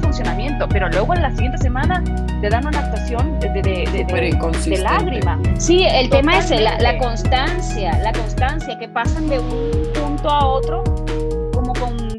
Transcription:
Already playing: D#3 A#3 F#4 F#5 G#5 A#5
0.03 D#1 A#3 D#5 F#5, kick
0.09 F#4
0.25 A#5, snare, clap
0.48 G#5
0.70 D#1 D#5 F#5, kick
0.93 snare, clap
1.15 D#1 G#5, kick
1.38 D#1 F#5, kick
1.61 D#1, kick
1.77 B2
1.83 B1 D#2 B2 F#3 B3 B5, kick, closed hi-hat
1.89 D#4
1.95 closed hi-hat
2.06 F#5, closed hi-hat
2.17 closed hi-hat
2.28 A#5, closed hi-hat
2.51 B1 G#5, kick, closed hi-hat
2.62 closed hi-hat
2.74 D#5 F#5, snare, clap, closed hi-hat
2.85 closed hi-hat
2.96 G#5, closed hi-hat
3.08 closed hi-hat
3.19 B1 A#5, kick, closed hi-hat
3.41 F#5, closed hi-hat
3.59 B2
3.64 B1 F#3 D#5 F#5, kick, closed hi-hat
3.71 D#4
3.75 closed hi-hat
3.86 A#5, snare, clap, closed hi-hat
3.98 closed hi-hat
4.09 F#2 G#5, closed hi-hat
4.20 B1
4.32 B1 D#5 F#5, kick, closed hi-hat
4.43 closed hi-hat
4.54 snare, clap, closed hi-hat
4.65 closed hi-hat
4.76 G#5, closed hi-hat
4.88 closed hi-hat
4.96 B2 F#3 F#5, closed hi-hat
5.02 D#4
5.22 F#2 B5, kick, closed hi-hat
5.39 F#3
5.44 E1 B1 G#2 E3 F#3 G#3 F#4 E5, kick, closed hi-hat
5.50 E4
5.56 closed hi-hat
5.67 F#5, closed hi-hat
5.78 closed hi-hat
5.90 A#5, closed hi-hat
6.12 D#1 G#5, kick, closed hi-hat
6.24 closed hi-hat
6.35 E5 F#5, snare, clap, closed hi-hat
6.46 closed hi-hat
6.57 G#5, closed hi-hat
6.69 closed hi-hat
6.80 E1 A#5, kick, closed hi-hat
7.02 G#5, closed hi-hat
7.19 F#3
7.25 E1 G#3 E5 F#5, kick, closed hi-hat
7.30 E4
7.36 closed hi-hat
7.47 B5, snare, clap, closed hi-hat
7.59 closed hi-hat
7.70 G#5, closed hi-hat
7.92 E1 D#5 F#5, kick, open hi-hat
8.04 closed hi-hat
8.15 snare, clap, closed hi-hat
8.26 closed hi-hat
8.37 E1 G#5, kick, closed hi-hat
8.49 closed hi-hat
8.61 F#5
9.05 D#1 D#4, kick, closed hi-hat, downlifter
9.17 closed hi-hat
9.28 F#4, closed hi-hat
9.39 closed hi-hat
9.50 A#4, closed hi-hat
9.73 D#1 G#4, kick, closed hi-hat
9.84 closed hi-hat
9.95 F#4, snare, clap, closed hi-hat
10.07 closed hi-hat
10.18 G#4, closed hi-hat
10.29 closed hi-hat
10.41 D#1 A#4, kick, closed hi-hat
10.63 F#4, closed hi-hat
10.86 D#1 D#4, kick, closed hi-hat
10.97 closed hi-hat
11.08 A#4, snare, clap, closed hi-hat
11.20 closed hi-hat
11.31 A#1 G#4, closed hi-hat
11.42 D#1
11.53 D#1 F#4, kick, closed hi-hat
11.65 closed hi-hat
11.76 snare, clap, closed hi-hat
11.87 closed hi-hat
11.98 G#4, closed hi-hat
12.10 closed hi-hat

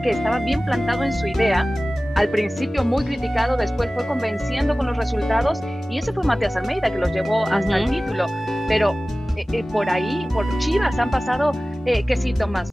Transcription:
Already playing: C#2 C#3 F3 F5
0.12 B3 D#4 F4, cross-stick, closed hi-hat
0.32 kick, closed hi-hat
0.52 G#1 G#2 F#3 F#5, kick, closed hi-hat
0.73 F3 B3 D#4 F4 F5, cross-stick, closed hi-hat
0.93 closed hi-hat
1.14 C#2, kick, closed hi-hat
1.34 C#2 C#3 G3 B3 E4 G4 G5, kick, cross-stick, closed hi-hat
1.54 C#2 G3 G5, closed hi-hat
1.75 E3 E5, closed hi-hat
1.96 D3 D5, kick, closed hi-hat
2.16 F#2 F#3 D4 E4 A#4, kick, cross-stick, closed hi-hat
2.37 closed hi-hat
2.57 D4 E4 A#4, closed hi-hat
2.77 F#2 D4 A4 C#5, kick, cross-stick, closed hi-hat
2.97 B1 B3, kick, crash
3.18 B1 F#5, closed hi-hat
3.38 cross-stick, closed hi-hat
3.58 D4 A4 C#5, closed hi-hat
3.78 F#2 F#3 E5, kick, closed hi-hat
3.99 D4 A4 C#5, cross-stick, closed hi-hat
4.20 closed hi-hat
4.39 B1 D4 A4 C#5, closed hi-hat
4.60 B1 B3 D4 A4 C#5 D5, kick, cross-stick, closed hi-hat
4.81 B1 F#5, closed hi-hat
5.02 closed hi-hat
5.21 D4 A4 C#5, closed hi-hat
5.41 F#2 F#3, kick, cross-stick, closed hi-hat
5.61 D4 A4 C#5, closed hi-hat
5.82 closed hi-hat
6.03 B1, cross-stick, closed hi-hat
6.23 A1 A3 C#4 G4 B4, kick, closed hi-hat
6.43 A1 F#5, closed hi-hat
6.64 cross-stick, closed hi-hat
6.84 C#4 G4 B4 E5, closed hi-hat
7.05 E2 E3, kick, closed hi-hat
7.25 cross-stick, closed hi-hat
7.46 C#4 G4 B4, closed hi-hat
7.66 A1, closed hi-hat
7.86 A1 A3 C#4 G4 B4 G5, kick, cross-stick, closed hi-hat
8.06 A1, closed hi-hat
8.12 A5
8.28 closed hi-hat
8.47 C#4 G4 B4, closed hi-hat
8.68 E2 E3, kick, cross-stick, closed hi-hat
8.89 closed hi-hat
9.08 B1 A3 D#4 G#4, closed hi-hat
9.29 D#2, kick, cross-stick, closed hi-hat
9.48 E2 E3 A3 D4 F#4, kick, closed hi-hat
9.69 E2 A3 A5, closed hi-hat
9.89 A3 D4 F#4, cross-stick, closed hi-hat
10.10 closed hi-hat
10.29 B1 B2 B3 B5, kick, closed hi-hat
10.51 A3 D4 F#4, cross-stick, closed hi-hat
10.71 B3 B5, closed hi-hat
10.91 E2 A3 D4 F#4 A5, closed hi-hat
11.12 E2 E3 A3 D4 F#4, kick, cross-stick, closed hi-hat
11.33 E2, closed hi-hat
11.53 A3 D4 F#4, closed hi-hat
11.74 closed hi-hat
11.94 B1 B2, kick, cross-stick, closed hi-hat
12.15 G3 C4 F4, closed hi-hat
12.35 D#2, closed hi-hat
12.55 A1, cross-stick, closed hi-hat

